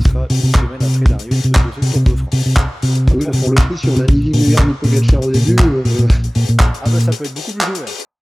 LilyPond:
<<
  \new Staff \with { instrumentName = "Fingered electric bass" } { \clef bass \time 4/4 \key c \minor \tempo 4 = 119 c,16 r16 c16 c16 c,16 r16 c8 c,16 r16 c16 c16 c,16 r16 c16 c16 | c,16 r16 c16 c16 c,16 r16 c8 c,16 r16 c16 c16 c,16 r16 c16 c16 | bes,,16 r16 bes,16 bes,16 bes,,16 r16 bes,8 bes,,16 r16 bes,16 bes,16 bes,,16 r16 bes,16 bes,16 | bes,,16 r16 bes,16 bes,16 bes,,16 r16 bes,8 r2 | }
  \new DrumStaff \with { instrumentName = "Drums" } \drummode { \time 4/4 <hh bd>8 hho8 <hc hh bd>8 hho16 hh16 <hh bd>16 hh16 hho16 hh16 <hc hh bd>8 hho16 hh16 | <hh bd>8 hho8 <hc hh bd>8 hho16 hh16 <hh bd>16 hh16 hho16 hh16 <hc hh bd>8 hho16 hh16 | <hh bd>8 hho8 <hc hh bd>8 hho16 hh16 <hh bd>16 hh16 hho16 hh16 <hc hh bd>8 hho16 hh16 | <hh bd>16 hh16 hho16 hh16 <hc hh bd>16 hh16 hho16 hh16 hh16 hh16 hho16 hh16 <hc hh>16 hh16 hho16 hh16 | }
>>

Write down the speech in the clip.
sera une semaine après l'arrivée de ce, de ce Tour de France. Ah oui, là, pour le coup, si on a ni Vingegaard ni Pogacar au début, euh, Ah bah ça peut être beaucoup plus ouvert.